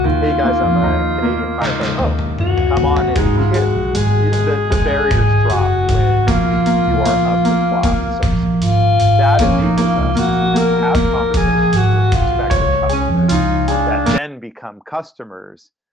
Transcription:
0.04 fingered electric bass D#2, grand piano D#3, alto saxophone F4
0.44 grand piano A#3
0.64 fingered electric bass F2
0.83 fingered electric bass D#2, grand piano D#4
1.22 grand piano A#3
1.61 grand piano D#4, snare
1.81 snare
1.99 fingered electric bass D#2, high tom
2.19 high tom
2.38 alto saxophone F#4, mid tom
2.58 mid tom
2.77 fingered electric bass D#2, floor tom
2.96 floor tom
3.16 fingered electric bass G#1, grand piano G#3, alto saxophone D#4, kick, closed hi-hat
3.38 alto saxophone F4
3.54 grand piano G#3, alto saxophone F#4, closed hi-hat
3.75 fingered electric bass B1
3.95 fingered electric bass G#1, grand piano G#3, alto saxophone G#4, closed hi-hat
4.32 grand piano G#3, closed hi-hat
4.70 grand piano G#3, kick, closed hi-hat
4.75 alto saxophone G#4
5.11 fingered electric bass G#1, kick, closed hi-hat
5.50 fingered electric bass F#1, alto saxophone F#4, closed hi-hat
5.89 fingered electric bass G#1, kick, closed hi-hat
6.27 fingered electric bass A#1, grand piano A#3, alto saxophone F4, kick, closed hi-hat
6.66 grand piano A#3, closed hi-hat
6.87 fingered electric bass C#2
7.04 fingered electric bass A#1, grand piano A#3, closed hi-hat
7.45 grand piano A#3, closed hi-hat
7.83 grand piano A#3, kick, closed hi-hat
8.23 fingered electric bass A#1, kick, closed hi-hat
8.62 fingered electric bass G#1, alto saxophone F4, closed hi-hat
9.00 fingered electric bass G#1, closed hi-hat
9.39 fingered electric bass A#1, grand piano A#3, alto saxophone C#4, kick, closed hi-hat
9.62 alto saxophone D#4
9.77 grand piano A#3, alto saxophone F4, closed hi-hat
9.98 fingered electric bass C#2
10.15 fingered electric bass A#1, grand piano A#3, alto saxophone F#4, closed hi-hat
10.54 grand piano A#3, alto saxophone A#4, closed hi-hat
10.95 grand piano A#3, kick, closed hi-hat
11.34 fingered electric bass A#1, alto saxophone G#4, kick, closed hi-hat
11.73 fingered electric bass G#1, alto saxophone F#4, closed hi-hat
12.12 fingered electric bass B1, alto saxophone F4, kick, closed hi-hat
12.50 fingered electric bass C#2, grand piano C#5, kick, closed hi-hat
12.89 alto saxophone C#4, grand piano G#4, closed hi-hat
13.09 fingered electric bass F2
13.28 fingered electric bass C#2, alto saxophone D#4, grand piano F4, closed hi-hat
13.68 alto saxophone D4, grand piano G#4, closed hi-hat
14.06 fingered electric bass A#1, grand piano A#3, snare, closed hi-hat

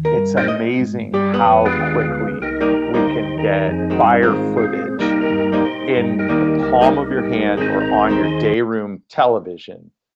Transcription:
Already playing: tonewheel organ D#2
0.05 hollow-body jazz guitar A#4
0.15 tonewheel organ G2
0.37 tonewheel organ A#3 C4 D4 D#4 G4, hollow-body jazz guitar C5
0.47 tonewheel organ A#2, hollow-body jazz guitar D#5
0.80 tonewheel organ G#2
1.00 tonewheel organ G#2
1.12 tonewheel organ G2, hollow-body jazz guitar G3 G4
1.34 hollow-body jazz guitar B3 B4
1.45 tonewheel organ F2
1.65 tonewheel organ G#3 B3 D4 F4 G4
1.76 tonewheel organ D#2
1.98 tonewheel organ G#3 B3 F4
2.08 tonewheel organ D2
2.28 tonewheel organ D2
2.40 tonewheel organ C2 A#3 D#4 G4
2.60 hollow-body jazz guitar G3 A#3 D#4, tonewheel organ D#4 G4 A#4
2.72 tonewheel organ A#1
2.94 hollow-body jazz guitar G3 A#3 D#4, tonewheel organ C5
3.04 tonewheel organ D2 D#4 G4 C5
3.36 tonewheel organ D#2 D#4 G4 A#4
3.68 tonewheel organ F2 C4 D#4 G#4
3.90 hollow-body jazz guitar D#3 G#3 C4, tonewheel organ F#4
4.01 tonewheel organ G2 F4
4.22 hollow-body jazz guitar D#3 G#3 C4, tonewheel organ G#3 C4 F4
4.33 tonewheel organ G#2
4.57 tonewheel organ G#3 C4 F4
4.66 tonewheel organ A#2
4.98 tonewheel organ C3 A#3 D#4 G4, hollow-body jazz guitar G3 A#3 D#4
5.21 tonewheel organ D#4 G4 A#4
5.30 tonewheel organ G2
5.52 hollow-body jazz guitar G3 A#3 D#4, tonewheel organ C5
5.63 tonewheel organ A#2 D#4 G4 C5
5.83 tonewheel organ A#2
5.96 tonewheel organ G2 A#4
6.19 tonewheel organ A#3 D#4 G4
6.28 tonewheel organ D#2, hollow-body jazz guitar G3 A#3 D#4
6.60 tonewheel organ C#2 G3 A#3 D#4
6.81 hollow-body jazz guitar G3 A#3 D#4
6.92 tonewheel organ C2 G3 A#3 D#4
7.14 tonewheel organ C2 A#3 D#4 G4
7.25 tonewheel organ A#1
7.57 tonewheel organ G#1 G#4, hollow-body jazz guitar D#3 G#3 C4
7.61 tonewheel organ C4 D#4
7.80 tonewheel organ D#4 A#4
7.89 tonewheel organ C2
8.09 hollow-body jazz guitar D#3 G#3 C4, tonewheel organ C5
8.21 tonewheel organ D#2 D#4 G#4 C5

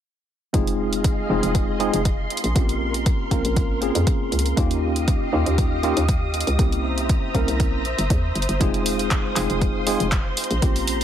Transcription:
0.53 fm bass F1, tine electric piano G#3 C4 D#4 F4 G#4, string machine G#4 D#5 F5 C6, kick, closed hi-hat
0.67 closed hi-hat
0.93 closed hi-hat
1.04 kick, closed hi-hat
1.29 fm bass F1, tine electric piano G#3 C4 D#4 F4 G#4
1.43 fm bass F1, closed hi-hat
1.55 kick, closed hi-hat
1.80 tine electric piano G#3 C4 D#4 F4 G#4, closed hi-hat
1.94 fm bass F1, closed hi-hat
2.05 kick, closed hi-hat
2.30 string machine A#4, closed hi-hat
2.37 closed hi-hat
2.44 fm bass A#1, closed hi-hat
2.55 fm bass A#1, tine electric piano A#3 C4 C#4 F4 G4, kick, closed hi-hat
2.69 closed hi-hat
2.94 closed hi-hat
3.06 kick, closed hi-hat
3.31 fm bass A#1, tine electric piano A#3 C4 C#4 F4 A#4, kick, closed hi-hat
3.45 fm bass A#1, closed hi-hat
3.56 kick, closed hi-hat
3.70 fm bass G#1
3.81 tine electric piano A#3 C4 C#4 F4 G#4, closed hi-hat
3.95 fm bass F2, closed hi-hat
4.07 kick, closed hi-hat
4.32 fm bass C#2, closed hi-hat
4.39 closed hi-hat
4.46 closed hi-hat
4.56 fm bass D#2, tine electric piano A#3 C#4 D#4 F4 G4, string machine G4 D#5 F5 D#6, kick, closed hi-hat
4.71 closed hi-hat
4.96 closed hi-hat
5.08 kick, closed hi-hat
5.32 fm bass D#2, tine electric piano A#3 C#4 D#4 F4 G4
5.46 fm bass D#2, closed hi-hat
5.58 kick, closed hi-hat
5.83 tine electric piano A#3 C#4 D#4 F4 G4, closed hi-hat
5.97 fm bass D#2, closed hi-hat
6.09 kick, closed hi-hat
6.34 closed hi-hat
6.40 closed hi-hat
6.47 fm bass C#2, closed hi-hat
6.58 fm bass C2, tine electric piano A#3 C4 C#4 E4 G4, string machine C5 E5 A#5, kick, closed hi-hat
6.72 closed hi-hat
6.98 closed hi-hat
7.09 kick, closed hi-hat
7.34 fm bass C2, tine electric piano A#3 C4 C#4 E4 A#4, kick, closed hi-hat
7.48 fm bass C2, closed hi-hat
7.60 kick, closed hi-hat
7.73 fm bass A#1
7.85 closed hi-hat
7.99 fm bass G1, closed hi-hat
8.10 fm bass E2, kick, closed hi-hat
8.35 fm bass G1, closed hi-hat
8.42 closed hi-hat
8.49 fm bass G1, closed hi-hat
8.60 fm bass F1, tine electric piano G#3 C4 D#4 F4 G#4, string machine F5 C6 D#6, kick, closed hi-hat
8.74 closed hi-hat
8.86 open hi-hat
8.99 closed hi-hat
9.11 kick, clap, closed hi-hat
9.36 fm bass F1, tine electric piano G#3 C4 D#4 F4 G#4, clap, open hi-hat
9.50 fm bass F1, closed hi-hat
9.61 kick, closed hi-hat
9.86 tine electric piano G#3 C4 D#4 F4 G#4, open hi-hat
10.00 fm bass F1, closed hi-hat
10.12 kick, clap, closed hi-hat
10.37 string machine A#5, open hi-hat
10.44 closed hi-hat
10.51 fm bass A#1, closed hi-hat
10.61 fm bass A#1, tine electric piano A#3 C4 C#4 F4 G4, kick, closed hi-hat
10.76 open hi-hat
10.88 open hi-hat

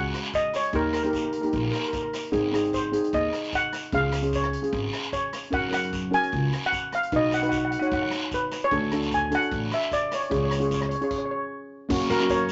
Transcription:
Already playing: steel pan G#3 C#4 F#4 F#5
0.14 cross-stick, closed hi-hat
0.24 closed hi-hat
0.33 steel pan D#5, kick, closed hi-hat, short guiro
0.53 steel pan C#5, cross-stick, closed hi-hat, short guiro
0.63 closed hi-hat
0.73 upright bass D#2, steel pan A#3 D#4 G4 A#4, kick, closed hi-hat, long guiro
0.93 steel pan A#4, cross-stick, closed hi-hat, short guiro
1.03 steel pan A#3 D#4 G4 A#4, closed hi-hat
1.11 steel pan A#4, kick, closed hi-hat
1.15 steel pan A#4, short guiro
1.25 steel pan A#4
1.32 steel pan A#4, closed hi-hat
1.42 steel pan A#3 D#4 G4 A#4, closed hi-hat
1.49 steel pan A#4, closed hi-hat
1.53 upright bass A#1, steel pan A#4, kick, long guiro
1.65 steel pan A#4
1.71 steel pan A#4, cross-stick, closed hi-hat
1.80 steel pan A#4, closed hi-hat
1.88 steel pan A#4
1.93 steel pan A#4, kick, closed hi-hat, short guiro
2.03 steel pan A#4
2.13 cross-stick, closed hi-hat, short guiro
2.24 closed hi-hat
2.32 upright bass G#1, steel pan C4 D#4 G#4, kick, closed hi-hat, long guiro
2.52 steel pan C4 D#4 G#4, cross-stick, closed hi-hat, short guiro
2.64 closed hi-hat
2.73 steel pan C5, kick, closed hi-hat, short guiro
2.92 steel pan C4 D#4 G#4, closed hi-hat
3.04 closed hi-hat
3.13 upright bass D#2, steel pan D#5, kick, closed hi-hat, long guiro
3.33 cross-stick, closed hi-hat
3.43 closed hi-hat
3.52 steel pan F#5, kick, closed hi-hat, short guiro
3.73 cross-stick, closed hi-hat, short guiro
3.83 closed hi-hat
3.92 upright bass C#2, steel pan C#4 F4 G#4 F5, kick, closed hi-hat, long guiro
4.12 cross-stick, closed hi-hat, short guiro
4.22 steel pan C#4 F4 G#4, closed hi-hat
4.33 steel pan C#5, kick, closed hi-hat, short guiro
4.43 cross-stick
4.53 closed hi-hat
4.62 steel pan C#4 F4 G#4, closed hi-hat
4.73 upright bass G#1, kick, closed hi-hat, long guiro
4.93 cross-stick, closed hi-hat
5.03 closed hi-hat
5.13 steel pan C#5, kick, closed hi-hat, short guiro
5.33 cross-stick, closed hi-hat, short guiro
5.43 closed hi-hat
5.50 upright bass F#2, steel pan C#4 F#4 A#4 F#5, kick, closed hi-hat, long guiro
5.70 steel pan C#4 F#4 A#4, cross-stick, closed hi-hat, short guiro
5.74 steel pan F#5
5.83 closed hi-hat
5.93 kick, closed hi-hat, short guiro
6.11 steel pan C#4 F#4 A#4 G#5, closed hi-hat
6.23 closed hi-hat
6.32 upright bass C#2, kick, closed hi-hat, long guiro
6.53 cross-stick, closed hi-hat
6.63 steel pan F#5, closed hi-hat
6.72 kick, closed hi-hat, short guiro
6.92 steel pan F5, cross-stick, closed hi-hat
7.03 closed hi-hat
7.12 upright bass B1, steel pan D#4 F#4 B4, kick, closed hi-hat, long guiro
7.16 steel pan D#5
7.32 steel pan F#5, cross-stick, closed hi-hat, short guiro
7.42 steel pan D#4 F#4 B4 F#5, closed hi-hat
7.49 steel pan F#5, kick, closed hi-hat, short guiro
7.58 steel pan F#5
7.65 steel pan F#5
7.71 steel pan F#5, closed hi-hat
7.79 steel pan D#4 F#4 C#5 F#5, closed hi-hat
7.87 steel pan F#5
7.92 upright bass F#2, steel pan F#5, kick, closed hi-hat, long guiro
8.02 steel pan F#5
8.11 cross-stick, closed hi-hat
8.21 closed hi-hat
8.31 steel pan B4, kick, closed hi-hat, short guiro
8.52 cross-stick, closed hi-hat, short guiro
8.62 steel pan C#5, closed hi-hat
8.71 upright bass D2, steel pan D4 F#4 A4, kick, closed hi-hat, long guiro
8.91 steel pan D4 F#4 A4, cross-stick, closed hi-hat
9.02 closed hi-hat
9.11 steel pan G#5, kick, closed hi-hat, short guiro
9.31 steel pan D4 F#4 A4, closed hi-hat
9.35 steel pan F#5
9.42 closed hi-hat
9.51 upright bass A1, kick, closed hi-hat, long guiro
9.71 steel pan E5, cross-stick, closed hi-hat
9.82 closed hi-hat
9.91 steel pan D5, kick, closed hi-hat, short guiro
10.11 steel pan C#5, cross-stick, closed hi-hat, short guiro
10.22 steel pan C#5, closed hi-hat
10.30 upright bass C#2, steel pan C#4 F4 G#4 C#5, kick, closed hi-hat, long guiro
10.37 steel pan C#5
10.45 steel pan C#5
10.51 steel pan C#5, cross-stick, closed hi-hat, short guiro
10.59 steel pan C#4 F4 G#4 C#5, closed hi-hat
10.67 steel pan C#5, kick, closed hi-hat, short guiro
10.74 steel pan C#5
10.81 steel pan C#5, cross-stick
10.89 steel pan C#5, closed hi-hat
10.95 steel pan C#5
11.01 steel pan C#4 F4 G#4 C#5, closed hi-hat
11.11 steel pan C#5, kick, crash
11.18 steel pan C#5
11.25 steel pan C#5
11.31 steel pan C#5
11.89 upright bass F#2, steel pan A#3 C#4 F#4, kick, crash, long guiro
12.10 upright bass F#2, steel pan F#4 A#4, closed hi-hat
12.20 steel pan A#3 C#4 F#4, cross-stick, closed hi-hat
12.29 steel pan A#4 C#5, kick, closed hi-hat, short guiro

